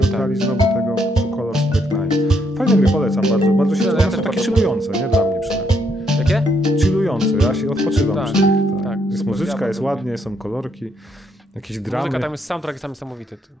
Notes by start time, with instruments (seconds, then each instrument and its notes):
Already playing: kalimba G4 A4, marimba E5
0.02 marimba G4, shekere
0.40 kalimba A#3, marimba D5, shekere
0.60 marimba A#3, kalimba E5, shekere
0.97 kalimba A#4, marimba E5, shekere
1.16 marimba A#3, kalimba C5, shekere
1.53 kalimba D3, marimba D5, shekere
1.72 marimba D3, shekere
1.91 kalimba E4
2.11 kalimba D4, marimba A#4, shekere
2.30 marimba D4, shekere
2.67 kalimba G3, marimba A4, shekere
2.85 marimba G3, kalimba C5, shekere
3.23 kalimba G4, marimba C5, shekere
3.41 marimba G3, kalimba A4
3.80 kalimba A#3, marimba A#4, shekere
3.99 marimba A#3, shekere
4.19 kalimba C5
4.37 kalimba A#4, shekere
4.55 marimba A#4, shekere
4.93 kalimba F4, marimba F5, shekere
5.12 marimba A#4, kalimba E5, shekere
5.50 kalimba A#4, marimba E5, shekere
5.69 marimba A#3, kalimba C5, shekere
6.08 kalimba D3, marimba D5, shekere
6.26 marimba D3, shekere
6.46 kalimba E4
6.64 kalimba D4, marimba A#4, shekere
6.82 marimba D4, shekere
7.21 kalimba A3, marimba A4, shekere
7.40 marimba D4, kalimba G4, shekere
7.77 kalimba D4, marimba G4, shekere
7.96 marimba D3, kalimba E4, shekere
8.34 kalimba G3 G4, marimba G3 F4, shekere
8.38 marimba G4 G5
8.42 kalimba G5